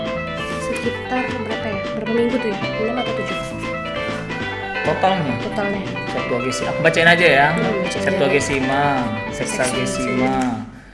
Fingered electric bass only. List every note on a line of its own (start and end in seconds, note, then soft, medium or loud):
0.00 0.13 A1 loud
0.14 0.44 E2 medium
0.49 0.78 E2 medium
0.83 1.02 G1 medium
1.28 1.47 G1 medium
1.60 1.80 G1 medium
1.93 2.23 D2 loud
2.27 2.56 D2 medium
2.61 2.81 C2 loud
3.06 3.25 C2 medium
3.40 3.49 C2 medium
3.51 3.70 A1 loud
3.73 4.02 E2 medium
4.06 4.35 A1 medium
4.40 4.59 G1 medium
4.84 5.03 G1 medium
5.17 5.37 G1 medium
5.50 5.79 D2 medium
5.83 6.12 B1 medium
6.17 6.37 C2 medium
6.62 6.81 C2 medium
6.94 7.04 B1 medium
7.06 7.26 A1 loud
7.26 7.57 E2 loud
7.61 7.90 E2 medium
7.95 8.14 G1 medium
8.39 8.59 G1 medium
8.73 8.92 G1 medium
9.06 9.36 D2 medium
9.39 9.68 D2 medium
9.73 9.92 C2 medium
10.17 10.27 C2 medium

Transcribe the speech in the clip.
sekitar berapa ya? Berapa minggu tuh ya? 6 atau 7? totalnya. totalnya. Septuagesima. Aku bacain aja ya. Boleh bacain. Septuagesima, Sexagesima,